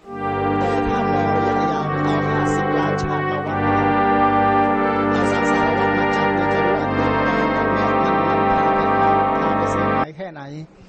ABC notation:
X:1
M:4/4
L:1/8
Q:1/4=72
K:Gm
V:1 name="Pipe organ"
z6 z ^F | G3 A B3 B | c2 G4 z G |]
V:2 name="Pipe organ" clef=bass
[G,,,G,,D,B,G]4 [G,,,G,,D,C^F]3 z | [G,,,G,,G,B,D]8 | [G,,,G,,A,CE]8 |]